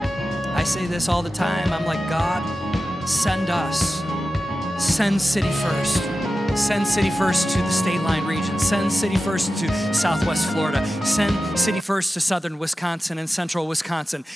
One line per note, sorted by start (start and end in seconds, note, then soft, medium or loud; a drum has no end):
0.02 0.80 C#5 medium
0.02 muted clean electric guitar stroke soft
0.02 kick medium
0.02 closed hi-hat medium
0.17 0.77 C2 medium
0.17 0.35 F3 medium
0.17 0.35 G#3 medium
0.17 0.35 D#4 medium
0.17 0.35 F4 medium
0.31 closed hi-hat medium
0.44 0.62 F3 medium
0.44 0.62 G#3 medium
0.44 0.62 D#4 medium
0.44 0.61 F4 medium
0.58 kick loud
0.58 snare medium
0.58 closed hi-hat medium
0.71 muted clean electric guitar stroke medium
0.84 1.00 G#1 medium
0.84 closed hi-hat medium
0.98 1.10 D#2 medium
1.11 1.36 G#1 medium
1.11 kick loud
1.11 closed hi-hat medium
1.26 muted clean electric guitar stroke soft
1.38 2.23 D#2 medium
1.38 1.56 G#3 medium
1.38 1.56 C#4 medium
1.38 1.56 D#4 medium
1.38 1.56 G#4 medium
1.38 1.68 C#5 medium
1.38 closed hi-hat medium
1.66 2.21 D#5 medium
1.66 muted clean electric guitar stroke soft
1.66 kick loud
1.66 snare medium
1.66 closed hi-hat medium
1.93 2.10 G#3 medium
1.93 2.10 C#4 medium
1.93 2.11 D#4 medium
1.93 2.11 G#4 medium
1.93 closed hi-hat medium
2.20 3.28 C#5 medium
2.20 muted clean electric guitar stroke soft
2.20 kick medium
2.20 closed hi-hat medium
2.33 2.93 F1 medium
2.33 2.51 G#3 medium
2.33 2.51 C#4 medium
2.33 2.51 D#4 medium
2.33 2.51 G#4 medium
2.47 closed hi-hat medium
2.60 2.78 G#3 medium
2.60 2.78 C#4 medium
2.60 2.78 D#4 medium
2.60 2.78 G#4 medium
2.74 kick loud
2.74 snare loud
2.74 closed hi-hat medium
2.88 muted clean electric guitar stroke medium
3.01 3.17 F1 medium
3.01 closed hi-hat medium
3.15 3.26 D#2 medium
3.27 3.51 G#1 medium
3.27 4.85 C#5 medium
3.27 kick loud
3.27 closed hi-hat medium
3.41 muted clean electric guitar stroke soft
3.54 4.38 D#2 medium
3.54 3.72 G#3 medium
3.54 3.71 C#4 medium
3.54 3.72 D#4 medium
3.54 3.72 G#4 medium
3.54 closed hi-hat medium
3.81 muted clean electric guitar stroke soft
3.81 kick loud
3.81 snare loud
3.81 closed hi-hat medium
4.08 4.25 G#3 medium
4.08 4.26 C#4 medium
4.08 4.26 D#4 medium
4.08 4.26 G#4 medium
4.08 closed hi-hat medium
4.35 muted clean electric guitar stroke soft
4.35 kick medium
4.35 closed hi-hat medium
4.48 4.61 F1 medium
4.48 4.66 G#3 medium
4.48 4.66 C#4 medium
4.48 4.66 D#4 medium
4.48 4.66 G#4 medium
4.62 4.87 F2 medium
4.62 closed hi-hat medium
4.76 4.93 G#3 medium
4.76 4.93 C#4 medium
4.76 4.93 D#4 medium
4.76 4.93 G#4 medium
4.88 5.13 D#2 medium
4.88 kick medium
4.88 snare loud
4.88 closed hi-hat medium
5.03 muted clean electric guitar stroke soft
5.15 5.40 C#2 medium
5.15 closed hi-hat soft
5.42 5.78 C#2 loud
5.42 5.94 C#3 medium
5.42 5.68 G#3 medium
5.42 5.69 C#4 medium
5.42 5.69 F4 loud
5.42 5.70 G#4 loud
5.42 5.70 D#5 loud
5.42 kick loud
5.42 crash loud
5.56 closed hi-hat soft
5.68 5.95 G#3 medium
5.68 5.95 C#4 medium
5.68 5.96 F4 medium
5.68 5.97 G#4 medium
5.68 5.97 C#5 medium
5.68 closed hi-hat medium
5.83 6.24 G#1 medium
5.94 6.35 C#3 medium
5.94 6.20 G#3 medium
5.94 6.09 C#4 loud
5.94 6.08 F4 loud
5.94 6.08 G#4 loud
5.94 6.24 C5 medium
5.94 kick loud
5.94 snare loud
5.94 closed hi-hat medium
5.94 tambourine medium
6.08 6.21 C#4 medium
6.08 6.21 F4 medium
6.08 6.23 G#4 medium
6.20 6.34 C#3 medium
6.20 6.75 G#3 medium
6.20 6.35 C#4 medium
6.20 6.34 F4 medium
6.20 6.34 G#4 medium
6.20 closed hi-hat medium
6.26 6.52 A#4 loud
6.34 6.62 C#4 medium
6.34 6.61 F4 medium
6.34 6.60 G#4 medium
6.34 snare soft
6.49 6.73 C#2 medium
6.49 7.33 G#4 medium
6.49 kick loud
6.49 closed hi-hat medium
6.61 6.75 C#4 soft
6.61 6.76 F4 medium
6.61 6.77 G#4 medium
6.75 7.01 G#3 medium
6.75 6.89 C#4 medium
6.75 6.88 F4 medium
6.75 6.88 G#4 medium
6.75 closed hi-hat medium
6.88 7.25 G#1 medium
6.88 7.01 C#4 medium
6.88 7.02 F4 medium
6.88 7.03 G#4 medium
7.01 7.54 C#3 medium
7.01 7.29 G#3 medium
7.01 7.28 C#4 medium
7.01 7.29 F4 medium
7.01 7.31 G#4 loud
7.01 kick loud
7.01 snare loud
7.01 closed hi-hat medium
7.01 tambourine loud
7.29 7.41 F2 medium
7.29 7.56 G#3 medium
7.29 7.44 C#4 medium
7.29 7.42 F4 medium
7.29 7.42 G#4 medium
7.29 8.87 C#5 medium
7.29 closed hi-hat medium
7.42 7.55 C#4 medium
7.42 7.55 F4 medium
7.42 7.57 G#4 medium
7.42 snare soft
7.55 7.79 F#2 medium
7.55 8.08 F#3 medium
7.55 7.82 G#3 medium
7.55 7.82 C#4 loud
7.55 7.83 F#4 medium
7.55 7.85 A#4 loud
7.55 kick loud
7.55 closed hi-hat medium
7.83 8.10 G#3 medium
7.83 8.09 C#4 medium
7.83 8.10 F#4 medium
7.83 8.11 A#4 medium
7.83 closed hi-hat medium
7.96 8.20 D#3 medium
7.96 closed hi-hat soft
8.09 8.49 F#3 medium
8.09 8.35 G#3 medium
8.09 8.24 C#4 medium
8.09 8.22 F#4 medium
8.09 8.22 A#4 loud
8.09 kick loud
8.09 snare loud
8.09 closed hi-hat loud
8.09 tambourine medium
8.22 8.35 C#4 medium
8.22 8.36 F#4 medium
8.22 8.37 A#4 medium
8.35 8.60 F#2 medium
8.35 8.80 G#3 medium
8.35 8.51 C#4 medium
8.35 8.50 F#4 medium
8.35 8.49 A#4 medium
8.35 closed hi-hat medium
8.49 8.78 C#4 medium
8.49 8.77 F#4 medium
8.49 8.76 A#4 medium
8.62 8.98 F#2 medium
8.62 kick loud
8.62 closed hi-hat loud
8.77 8.89 C#4 medium
8.77 8.90 F#4 medium
8.77 8.91 A#4 medium
8.89 9.16 G#3 medium
8.89 9.05 C#4 medium
8.89 9.04 F#4 medium
8.89 9.03 A#4 medium
8.89 closed hi-hat medium
9.02 9.38 F#2 medium
9.02 9.17 C#4 medium
9.02 9.17 F#4 medium
9.02 9.19 A#4 medium
9.02 closed hi-hat soft
9.15 9.68 F#3 loud
9.15 9.42 G#3 medium
9.15 9.43 C#4 medium
9.15 9.44 F#4 loud
9.15 9.45 A#4 loud
9.15 kick loud
9.15 snare loud
9.15 closed hi-hat loud
9.15 tambourine medium
9.41 9.54 G2 medium
9.41 9.68 G#3 medium
9.41 9.57 C#4 medium
9.41 9.56 F#4 medium
9.41 closed hi-hat medium
9.46 9.55 A#4 medium
9.55 9.69 C#4 medium
9.55 9.68 F#4 medium
9.55 9.71 A#4 medium
9.55 snare soft
9.68 10.04 G#2 medium
9.68 9.96 G#3 medium
9.68 9.97 C4 medium
9.68 9.98 D#4 loud
9.68 9.99 A#4 loud
9.68 9.97 D#5 loud
9.68 kick loud
9.68 closed hi-hat loud
9.82 closed hi-hat soft
9.95 10.22 G#3 medium
9.95 10.22 C4 medium
9.95 10.22 F5 medium
9.95 closed hi-hat medium
9.99 10.23 D#4 medium
9.99 10.24 A#4 medium
10.10 10.48 D#2 loud
10.22 10.49 G#3 medium
10.22 10.36 C4 medium
10.22 10.35 D#4 loud
10.22 10.35 A#4 medium
10.22 10.48 F#5 loud
10.22 kick loud
10.22 snare loud
10.22 closed hi-hat medium
10.22 tambourine medium
10.35 10.49 C4 medium
10.35 10.50 D#4 medium
10.35 10.51 A#4 medium
10.48 10.61 G#2 medium
10.48 10.92 G#3 medium
10.48 10.65 C4 medium
10.48 10.64 D#4 medium
10.48 10.62 A#4 medium
10.48 10.77 F5 loud
10.48 closed hi-hat medium
10.63 10.91 C4 medium
10.63 10.90 D#4 medium
10.63 10.88 A#4 medium
10.75 11.00 G#2 medium
10.75 10.82 D#5 loud
10.75 kick loud
10.75 closed hi-hat medium
10.89 11.02 C4 medium
10.89 11.03 D#4 medium
10.89 11.04 A#4 medium
11.02 11.29 G#3 medium
11.02 11.17 C4 medium
11.02 11.17 D#4 medium
11.02 11.15 A#4 medium
11.02 11.52 D#5 medium
11.02 closed hi-hat medium
11.16 11.51 D#2 medium
11.16 11.28 C4 medium
11.16 11.29 D#4 medium
11.16 11.30 A#4 medium
11.28 11.55 G#3 medium
11.28 11.55 C4 medium
11.28 11.57 D#4 loud
11.28 11.57 A#4 medium
11.28 kick loud
11.28 snare loud
11.28 closed hi-hat medium
11.28 tambourine medium
11.55 11.68 F2 loud
11.55 11.81 G#3 medium
11.55 11.71 C4 medium
11.55 11.70 D#4 medium
11.55 11.68 A#4 medium
11.55 11.81 C5 medium
11.55 closed hi-hat medium
11.70 11.81 C4 medium
11.70 11.81 D#4 medium
11.70 11.81 A#4 medium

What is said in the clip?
I say this all the time. I'm like, God, send us. Send City First. Send City First to the state line region. Send City First to Southwest Florida. Send City First to Southern Wisconsin and Central Wisconsin.